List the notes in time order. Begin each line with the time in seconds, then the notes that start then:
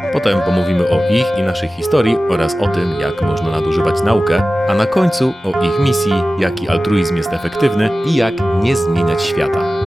Already playing: F2 C3 F3
0.03 D5, tabla te
0.09 C5
0.15 D5
0.31 F3 D5, tabla na, tabla ge
0.62 tabla te
0.76 C5, tabla ge
0.92 F3, tabla tin, tabla ge
1.20 tabla na
1.34 tabla ke
1.48 F2, tabla tin
1.80 G#4
2.06 C3 G4, tabla tin
2.36 F4, tabla na
2.65 F3 G4, tabla na, tabla ge
2.94 G#4
3.16 C5
3.22 F3 G#4, tabla na, tabla ge
3.44 G#4
3.51 G4, tabla ge
3.80 tabla na, tabla ge
3.84 F2
4.09 G#4, tabla ge
4.38 C3 C5, tabla na, tabla ge
4.96 F3, tabla na
5.54 F3 G#4, tabla na, tabla ge
5.82 tabla ge
6.11 F2 G4, tabla na, tabla ge
6.40 F4, tabla te
6.55 tabla ge
6.69 C3 G#4, tabla tin, tabla ge
7.26 F3, tabla tin
7.54 G#4, tabla na
7.82 F3 G4, tabla tin
8.11 F4
8.39 F2 G4, tabla na, tabla ge
8.68 G#4
8.96 C3 G#4, tabla na, tabla ge
9.25 G#4, tabla te
9.37 G4
9.53 F3, tabla na, tabla ge
9.81 tabla ge